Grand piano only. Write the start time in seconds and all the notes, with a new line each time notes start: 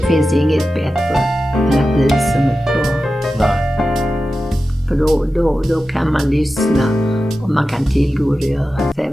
0.03 A4 C5
0.58 C5 D#5
0.96 D5 F5
1.14 F5 A5
1.53 A3 C4 D#4 G4
1.71 D#5 G5
2.11 D5 F5
2.67 A#4 D5
3.03 G#4 C5
3.24 C5 D#5
3.42 D5 F5
3.77 G#3 C4 D4 F4 D5 F5
6.57 A3 C4 D#4 G4
8.77 G#3 C4 D4 F4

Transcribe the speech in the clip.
finns inget bättre än att bli som ett barn. Nej. För då, då, då kan man lyssna och man kan tillgodogöra sig.